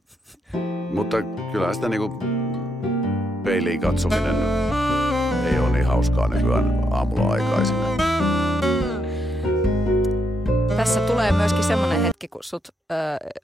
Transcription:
0.53 F3 A3 E4 G4
0.96 A3 E4 G4
1.37 C3
1.59 A3 E4 G4
2.20 C3 A#3 F4 G4
2.82 A#3 F4 G4
3.03 G2
3.44 A#3 F4 G4
3.84 F1 F3 C4 D4 A4
4.11 A3
4.27 C4 D4 A4
4.67 C2 C3
4.71 D4
4.89 C4 D4 A4
5.11 C4
5.31 F3 A3 B3 D4
5.51 B1 B2
5.92 F3 A3 D4
6.32 A#1 A#2 G#3 D4 G4
6.54 G#3 D4 G4
7.16 A1 A2 G3 C4 E4
7.39 C4
7.56 G3 C4 E4
7.98 E2 E3 E4
8.19 G3 C4 D4 E4
8.60 A#3 C#4 F#4
8.80 D#2 D#3
9.43 C4 F#4 A#4
9.64 G#1 G#3
9.85 C4 F#4 A#4
10.46 A#1 D4 A4 C5
10.70 A3
10.88 D4 A4 C5
11.29 F2 F3 D4
11.50 D4 A4 C5
11.72 C4
11.91 F3 A#3 D4

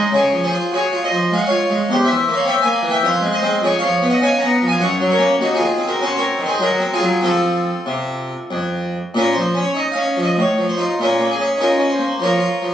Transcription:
Already playing: C5
0.11 C#3 G#4 C#5
0.33 F3
0.44 G#4 C5
0.51 F4
0.72 F#4 G#4 C#5
0.93 F4
1.04 C5 D#5
1.11 F3
1.32 G#3 F5
1.37 F#5
1.46 F4 C#5 F5
1.70 G#3
1.89 E2 C5
1.93 G4
2.05 E3 C5 E5
2.28 A#3
2.34 C#5 F5
2.45 C4 E5 G5
2.62 A#3 F5 G#5
2.82 E3
2.90 E5 G5
3.03 F2 C5 F5
3.21 G#3
3.33 C5 D#5
3.42 G#3 C4
3.61 F2 G#4 C#5
3.79 C#5 F5
3.83 F3
4.02 B3
4.10 D#5 F#5
4.21 C#4 G#5
4.25 F5
4.39 F#5 A#5
4.43 B3
4.62 F3
4.68 F5 G#5
4.79 F#2 C#5 F#5
5.00 F#3
5.11 A#4 C#5
5.18 A#3 C#4
5.39 D#2 D#4 F#4
5.55 F4 G#4
5.59 D#3
5.78 C4
5.87 F#4 A#4
6.01 C#4 F#4 C5
6.17 C4 A#4 C#5
6.39 D#3
6.46 G#4 C5
6.59 F#3 F#4 A#4
6.80 C4
6.93 F4 G#4
7.01 F#3
7.22 F3 C4 F4 A4
7.86 C3
8.51 F2
9.14 A#2 C#4 F4 A#4
9.33 F3 C5
9.55 C#4
9.63 C#5
9.74 D#4 D#5
9.92 C#4 F5
10.17 F3
10.23 D#5
10.37 A2 C#5
10.58 F3
10.69 C5
10.77 D#4 F4
10.99 A#2 C#4 F4 A#4
11.19 A#3
11.31 G#4
11.39 C#4
11.58 C#4 D#4 F4 A#4
11.78 C#4
11.90 C5
11.99 A#3
12.20 F3 F4 A#4 C#5
12.40 F4
12.62 F3

